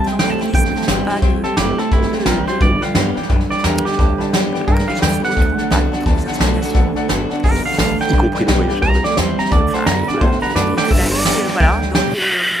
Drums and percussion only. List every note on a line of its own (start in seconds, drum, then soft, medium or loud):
0.06 snare soft
0.19 snare loud
0.19 hi-hat pedal medium
0.41 snare soft
0.54 kick loud
0.54 snare soft
0.64 snare soft
0.75 snare soft
0.82 snare soft
0.88 snare loud
0.88 hi-hat pedal medium
1.09 snare soft
1.16 snare soft
1.22 kick loud
1.22 snare soft
1.44 snare soft
1.57 snare loud
1.57 hi-hat pedal medium
1.79 snare soft
1.91 kick loud
1.91 snare soft
2.02 snare soft
2.13 snare soft
2.19 snare soft
2.26 snare loud
2.26 hi-hat pedal medium
2.48 snare soft
2.60 kick loud
2.60 snare soft
2.82 snare soft
2.95 snare loud
2.95 hi-hat pedal medium
3.17 snare soft
3.23 snare soft
3.29 kick loud
3.29 snare soft
3.41 snare soft
3.51 snare soft
3.58 snare soft
3.64 snare loud
3.64 hi-hat pedal medium
3.86 snare soft
3.92 snare soft
3.99 kick loud
3.99 snare soft
4.20 snare soft
4.33 snare loud
4.33 hi-hat pedal medium
4.55 snare soft
4.68 kick loud
4.68 snare soft
4.78 snare soft
4.89 snare soft
4.96 snare soft
5.02 snare loud
5.02 hi-hat pedal loud
5.24 snare soft
5.30 snare soft
5.37 kick loud
5.37 snare soft
5.58 snare soft
5.71 snare loud
5.71 hi-hat pedal medium
5.93 snare soft
6.06 kick loud
6.06 snare soft
6.17 snare soft
6.27 snare soft
6.34 snare soft
6.41 snare loud
6.41 hi-hat pedal medium
6.62 snare soft
6.68 snare soft
6.75 kick loud
6.75 snare soft
6.96 snare soft
7.09 snare loud
7.09 hi-hat pedal medium
7.31 snare soft
7.44 kick loud
7.44 snare soft
7.55 snare soft
7.66 snare soft
7.72 snare soft
7.79 snare loud
7.79 hi-hat pedal loud
8.01 snare soft
8.07 snare soft
8.13 kick loud
8.13 snare soft
8.35 snare soft
8.48 snare loud
8.48 hi-hat pedal medium
8.70 snare soft
8.82 kick loud
8.82 snare soft
8.94 snare soft
9.04 snare soft
9.11 snare soft
9.17 snare loud
9.17 hi-hat pedal loud
9.39 snare soft
9.45 snare soft
9.51 kick loud
9.51 snare soft
9.73 snare soft
9.86 snare loud
9.86 hi-hat pedal medium
10.09 snare soft
10.21 kick loud
10.21 snare soft
10.32 snare soft
10.43 snare soft
10.49 snare soft
10.56 snare medium
10.56 hi-hat pedal loud
10.78 snare loud
10.91 kick loud
10.91 snare soft
11.02 snare soft
11.12 snare soft
11.25 snare loud
11.25 hi-hat pedal medium
11.47 snare soft
11.54 snare soft
11.60 kick loud
11.60 snare soft
11.71 snare soft
11.82 snare soft
11.95 snare loud
11.95 hi-hat pedal loud